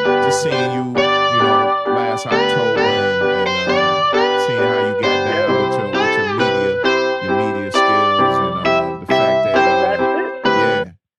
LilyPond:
<<
  \new Staff \with { instrumentName = "Electric slide guitar" } { \time 6/8 \key c \major \tempo 4. = 44 b'8 c''8 d''4. b'8 | b'8. c''16 d''8 b'4 c''8~ | c''8 a'8 b'8 c''4 d''8~ | d''8 e''8 e''8 c''4 b'8 | }
  \new Staff \with { instrumentName = "Felt piano" } { \time 6/8 \key c \major <b d' g'>8 <b d' g'>8 <b d' g'>8 <b d' g'>8 <b d' g'>8 <b d' g'>8 | <b d' g'>8 <b d' g'>8 <b d' g'>8 <b d' g'>8 <b d' g'>8 <b d' g'>8 | <c' e' g'>8 <c' e' g'>8 <c' e' g'>8 <c' e' g'>8 <c' e' g'>8 <c' e' g'>8 | <c' e' g'>8 <c' e' g'>8 <c' e' g'>8 <c' e' g'>8 <c' e' g'>8 <c' e' g'>8 | }
  \new Staff \with { instrumentName = "Fingered electric bass" } { \clef bass \time 6/8 \key c \major g,,4 g,,4. d,8 | g,,4 g,,4. g,,8 | c,4 c,4. g,,8 | c,4 c,4. d,8 | }
>>